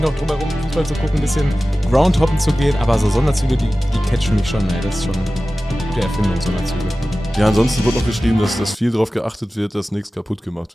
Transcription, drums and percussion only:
0.06 closed hi-hat
0.19 closed hi-hat
0.28 closed hi-hat
0.41 closed hi-hat
0.50 closed hi-hat
0.63 closed hi-hat
0.72 closed hi-hat
0.85 closed hi-hat
0.95 closed hi-hat
1.07 closed hi-hat
1.17 closed hi-hat, high conga
1.29 closed hi-hat
1.39 closed hi-hat
1.51 closed hi-hat, muted conga, high conga
1.61 closed hi-hat
1.73 closed hi-hat, muted conga
1.83 closed hi-hat, high conga
1.95 closed hi-hat
2.05 closed hi-hat
2.17 closed hi-hat, high conga, low conga
2.27 closed hi-hat, muted conga
2.39 closed hi-hat
2.49 closed hi-hat, high conga, low conga
2.62 closed hi-hat
2.71 closed hi-hat
2.84 closed hi-hat
2.93 closed hi-hat, high conga
3.05 closed hi-hat
3.15 closed hi-hat
3.27 closed hi-hat, muted conga, high conga
3.37 closed hi-hat
3.50 closed hi-hat, muted conga, low conga
3.59 closed hi-hat, high conga
3.72 closed hi-hat
3.82 closed hi-hat
3.94 closed hi-hat, high conga
4.04 closed hi-hat
4.16 closed hi-hat, low conga
4.26 closed hi-hat, high conga
4.38 closed hi-hat
4.48 closed hi-hat
4.60 closed hi-hat
4.69 closed hi-hat, high conga
4.82 closed hi-hat
4.92 closed hi-hat
5.04 closed hi-hat, muted conga, high conga
5.14 closed hi-hat
5.26 closed hi-hat, muted conga
5.36 closed hi-hat, high conga
5.48 closed hi-hat
5.58 closed hi-hat
5.70 closed hi-hat, high conga, low conga
5.80 closed hi-hat, muted conga
5.92 closed hi-hat
6.02 closed hi-hat, high conga, low conga
6.14 closed hi-hat
6.24 closed hi-hat
6.36 closed hi-hat
6.46 closed hi-hat, high conga
6.58 closed hi-hat
6.68 closed hi-hat
6.80 closed hi-hat, muted conga, high conga
6.90 closed hi-hat
7.02 closed hi-hat, muted conga, low conga
7.12 closed hi-hat, high conga
7.25 closed hi-hat
7.34 closed hi-hat
7.46 closed hi-hat, high conga
7.56 closed hi-hat
7.68 closed hi-hat, low conga
7.78 closed hi-hat, high conga
7.91 closed hi-hat
8.01 kick, closed hi-hat
8.12 closed hi-hat
8.22 kick, closed hi-hat
8.44 snare, clap, closed hi-hat
8.57 snare
8.66 closed hi-hat

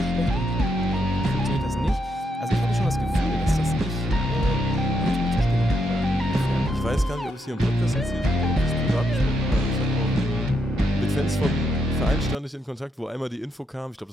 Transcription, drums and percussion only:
0.13 snare
0.28 kick, crash
0.59 kick, crash
0.91 snare, crash
1.23 snare, crash
1.56 crash
1.87 kick, crash
2.19 crash
2.51 snare, crash
2.83 crash
3.15 kick, crash
3.47 kick, snare, crash
3.79 snare, crash
4.11 kick, crash
4.43 kick, crash
4.74 crash
5.06 snare, crash
5.38 kick, crash
5.70 kick, crash
6.02 snare, crash
6.33 snare, crash
6.66 crash
6.97 kick, crash
7.29 crash
7.61 snare, crash
7.79 snare
7.93 crash
8.25 kick, crash
8.56 kick, snare, crash
8.88 snare, crash
9.20 kick, crash
9.52 kick, crash
9.84 ride
10.16 snare, ride
10.48 ride
10.79 kick, ride
11.12 ride
11.43 snare, ride
11.75 ride
12.06 kick, ride

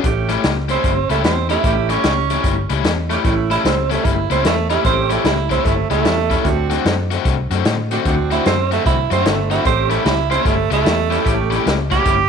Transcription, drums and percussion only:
0.04 kick, snare, closed hi-hat
0.29 snare, closed hi-hat
0.44 snare, closed hi-hat
0.69 snare, closed hi-hat
0.84 kick, snare, closed hi-hat
1.10 snare, closed hi-hat
1.24 snare, closed hi-hat
1.49 snare, closed hi-hat
1.64 kick, snare, closed hi-hat
1.89 snare, closed hi-hat
2.04 snare, closed hi-hat
2.30 snare, closed hi-hat
2.44 kick, snare, closed hi-hat
2.69 snare, closed hi-hat
2.84 snare, closed hi-hat
3.11 snare, closed hi-hat
3.24 kick, snare, closed hi-hat
3.51 snare, closed hi-hat
3.65 snare, closed hi-hat
3.91 snare, closed hi-hat
4.05 kick, snare, closed hi-hat
4.30 snare, closed hi-hat
4.44 snare, closed hi-hat
4.70 snare, closed hi-hat
4.84 kick, snare, closed hi-hat
5.10 snare, closed hi-hat
5.25 snare, closed hi-hat
5.50 kick, snare, closed hi-hat
5.65 kick, snare, closed hi-hat
5.91 snare, closed hi-hat
6.05 snare, closed hi-hat
6.30 kick, snare, closed hi-hat
6.45 kick, snare, closed hi-hat
6.71 snare, closed hi-hat
6.85 snare, closed hi-hat
7.11 snare, closed hi-hat
7.25 kick, snare, closed hi-hat
7.51 snare, closed hi-hat
7.65 snare, closed hi-hat
7.91 snare, closed hi-hat
8.05 kick, snare, closed hi-hat
8.31 snare, closed hi-hat
8.46 snare, closed hi-hat
8.72 snare, closed hi-hat
8.86 kick, snare, closed hi-hat
9.11 snare, closed hi-hat
9.25 snare, closed hi-hat
9.51 snare, closed hi-hat
9.65 kick, snare, closed hi-hat
9.90 snare, closed hi-hat
10.05 snare, closed hi-hat
10.31 snare, closed hi-hat
10.45 kick, snare, closed hi-hat
10.71 snare, closed hi-hat
10.86 snare, closed hi-hat
11.12 snare, closed hi-hat
11.26 kick, snare, closed hi-hat
11.52 snare, closed hi-hat
11.67 snare, closed hi-hat
11.91 kick, snare, closed hi-hat
12.05 kick, snare, closed hi-hat

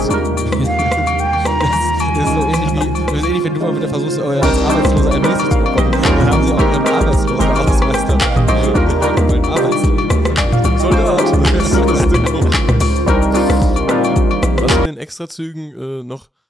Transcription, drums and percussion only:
0.11 high agogo, shaker
0.25 shaker
0.37 high agogo, shaker
0.52 cross-stick, shaker
0.65 shaker
0.79 high agogo, shaker
0.92 cross-stick, shaker
1.07 high agogo, shaker
1.19 shaker
1.33 high agogo
1.45 cross-stick, shaker
1.61 cross-stick, shaker
1.73 high agogo, low woodblock, shaker
1.88 shaker
1.99 high agogo, shaker
2.15 shaker
2.27 high agogo, shaker
2.41 shaker
2.53 cross-stick, high agogo, shaker
2.68 shaker
2.81 low woodblock, shaker
2.95 high agogo, shaker
3.08 cross-stick, shaker
3.23 high agogo, shaker
4.43 kick, crash, high agogo, shaker
4.57 shaker
4.70 high agogo, shaker
4.85 cross-stick, shaker
4.97 kick, shaker
5.11 high agogo, shaker
5.24 cross-stick, shaker
5.39 high agogo, shaker
5.51 kick, shaker
5.66 high agogo
5.78 cross-stick, shaker
5.93 cross-stick, shaker
6.05 kick, clap, high agogo, low woodblock, shaker
6.20 mid tom, shaker
6.32 high agogo, shaker
6.47 shaker
6.59 kick, high agogo, shaker
6.74 shaker
6.86 cross-stick, high agogo, shaker
7.01 shaker
7.13 kick, shaker
7.27 high agogo, shaker
7.41 shaker
7.55 high agogo, shaker
7.67 kick, shaker
7.82 cross-stick, high agogo
7.94 cross-stick, shaker
8.09 shaker
8.21 kick, clap, high agogo, low woodblock, shaker
8.36 mid tom, shaker
8.48 high agogo, shaker
8.63 shaker
8.75 kick, high agogo, shaker
8.90 shaker
9.02 high agogo, shaker
9.17 cross-stick, shaker
9.29 kick, shaker
9.44 high agogo, shaker
9.56 cross-stick, shaker
9.72 high agogo, shaker
9.84 kick, shaker
9.98 high agogo
10.10 cross-stick, shaker
10.25 cross-stick, shaker
10.37 kick, clap, high agogo, low woodblock, shaker
10.52 mid tom, shaker
10.64 high agogo, shaker
10.80 shaker
10.92 kick, high agogo, shaker
11.06 shaker
11.18 cross-stick, high agogo, shaker
11.33 shaker
11.45 kick, clap, low woodblock, shaker
11.60 high agogo, shaker
11.73 shaker
11.88 high agogo, shaker
12.00 kick, shaker
12.14 cross-stick, mid tom, high agogo, shaker
12.26 cross-stick, shaker
12.42 shaker
12.53 kick, clap, high agogo, low woodblock, shaker
12.69 cross-stick, mid tom, shaker
12.80 open hi-hat, high agogo, shaker
12.96 shaker
13.08 kick, high agogo, shaker
13.22 shaker
13.35 high agogo, shaker
13.50 cross-stick, shaker
13.62 kick, shaker
13.76 high agogo, shaker
13.89 cross-stick, shaker
14.04 high agogo, shaker
14.16 kick, shaker
14.31 high agogo
14.43 cross-stick, shaker
14.58 cross-stick, shaker
14.70 kick, clap, high agogo, low woodblock, shaker

